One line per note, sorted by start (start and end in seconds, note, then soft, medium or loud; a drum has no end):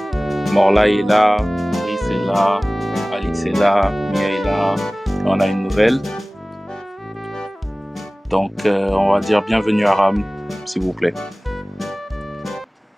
0.00 0.11 E4 loud
0.00 0.13 G4 medium
0.10 0.53 D2 loud
0.10 0.48 D4 loud
0.10 1.07 F#4 medium
0.10 kick medium
0.29 snare soft
0.45 0.58 A3 medium
0.45 0.59 D4 medium
0.45 0.59 F#4 medium
0.45 snare medium
0.45 hi-hat pedal medium
0.74 1.16 C2 medium
0.74 1.36 B3 loud
0.74 kick medium
1.08 1.21 A3 medium
1.08 1.21 D4 medium
1.08 1.21 F#4 medium
1.08 snare medium
1.08 hi-hat pedal soft
1.35 1.79 F2 loud
1.35 2.61 A3 loud
1.35 kick medium
1.40 1.76 F4 loud
1.57 snare soft
1.71 1.84 A3 medium
1.71 1.84 C4 medium
1.71 1.84 F4 medium
1.71 2.02 C5 loud
1.71 snare medium
1.71 hi-hat pedal soft
2.01 2.41 B1 loud
2.01 2.33 B4 loud
2.01 kick medium
2.32 2.45 A3 medium
2.32 2.45 C4 medium
2.32 2.45 F4 medium
2.32 2.64 A4 medium
2.32 snare medium
2.32 hi-hat pedal soft
2.59 3.01 A1 loud
2.59 3.24 B3 medium
2.59 3.54 G4 medium
2.59 kick medium
2.80 snare soft
2.92 3.05 A3 medium
2.92 3.05 C#4 medium
2.92 3.06 E4 medium
2.92 snare medium
2.92 hi-hat pedal soft
3.22 3.62 E2 loud
3.22 3.82 A3 medium
3.22 kick medium
3.53 3.66 A3 medium
3.53 3.66 C#4 medium
3.53 3.66 E4 loud
3.53 snare medium
3.53 hi-hat pedal soft
3.81 4.23 D2 loud
3.81 4.77 D4 loud
3.81 4.12 F#4 medium
3.81 kick medium
4.13 4.27 A3 medium
4.13 4.28 D4 medium
4.13 4.28 F#4 medium
4.13 4.27 C5 loud
4.13 snare medium
4.13 hi-hat pedal soft
4.29 4.45 B4 loud
4.44 4.85 A1 loud
4.44 4.76 A4 loud
4.44 kick medium
4.76 4.90 A3 medium
4.76 4.90 D4 medium
4.76 4.90 F#4 medium
4.76 4.91 B4 medium
4.76 snare medium
4.76 hi-hat pedal soft
4.92 5.08 A4 medium
5.06 5.48 G1 loud
5.06 5.71 B3 medium
5.06 6.04 G4 medium
5.06 kick medium
5.06 snare soft
5.39 5.53 B3 soft
5.39 5.53 D4 soft
5.39 5.53 G4 medium
5.39 snare medium
5.39 hi-hat pedal medium
5.70 6.12 D2 medium
5.70 6.07 A3 medium
5.70 kick medium
5.70 snare medium
5.87 snare medium
6.04 6.35 G3 medium
6.04 6.17 B3 medium
6.04 6.18 D4 medium
6.04 6.18 G4 medium
6.04 snare medium
6.04 hi-hat pedal soft
6.18 snare medium
6.33 6.76 G1 medium
6.33 6.69 E4 medium
6.68 6.81 B3 soft
6.68 6.81 D4 soft
6.68 6.99 F#4 medium
6.68 6.81 G4 soft
6.98 7.40 A1 medium
6.98 7.14 G4 medium
7.14 7.57 G4 medium
7.32 7.45 B3 soft
7.32 7.46 D4 soft
7.32 7.46 G4 medium
7.55 7.66 E4 soft
7.62 8.03 D2 medium
7.62 8.26 D4 medium
7.62 kick medium
7.95 8.08 A3 soft
7.95 8.08 D4 soft
7.95 8.08 F#4 soft
7.95 snare medium
8.25 8.66 A1 medium
8.25 kick soft
8.57 8.70 A3 medium
8.57 8.71 D4 medium
8.57 8.71 F#4 medium
8.57 snare medium
8.88 9.30 E2 medium
8.88 9.25 G4 medium
8.88 kick medium
9.21 9.35 B3 soft
9.21 9.35 E4 soft
9.21 9.35 G4 medium
9.21 9.54 A4 medium
9.21 snare medium
9.52 9.94 A1 medium
9.52 9.69 B4 medium
9.52 kick soft
9.70 10.18 B4 medium
9.85 9.99 B3 soft
9.85 9.99 E4 soft
9.85 9.99 G4 medium
9.85 snare medium
10.16 10.58 D2 medium
10.16 10.81 F#4 medium
10.16 kick medium
10.49 10.63 A3 soft
10.49 10.63 D4 soft
10.49 10.63 F#4 soft
10.49 snare medium
10.81 11.23 A1 medium
10.81 kick soft
10.81 snare soft
11.14 11.28 A3 medium
11.14 11.28 D4 soft
11.14 11.28 F#4 medium
11.14 snare soft
11.30 snare soft
11.45 11.88 G1 medium
11.45 11.60 B4 medium
11.45 kick medium
11.79 11.93 B3 soft
11.79 11.93 D4 soft
11.79 11.93 G4 soft
11.79 12.08 D5 medium
11.79 snare medium
12.10 12.52 D2 medium
12.10 12.41 D5 medium
12.10 kick medium
12.44 12.57 B3 medium
12.44 12.57 D4 medium
12.44 12.58 G4 medium
12.44 12.64 C5 medium
12.44 snare medium